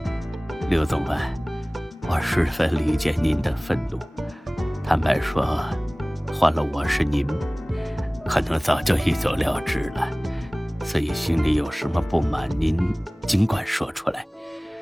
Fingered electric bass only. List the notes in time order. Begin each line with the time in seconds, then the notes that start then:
0.05 A1
0.90 B1
1.47 A1
2.03 A#1
3.16 A1
3.45 A1
3.73 A#1
3.90 A#1
4.18 A1
4.46 F1
4.58 G1
5.43 A1
5.99 G1
6.84 D2
7.69 A1
8.26 A1
8.83 G1
9.11 A1
9.96 B1
10.52 A1
11.09 A#1
12.22 A1
12.79 A1
13.23 A#1
13.52 F1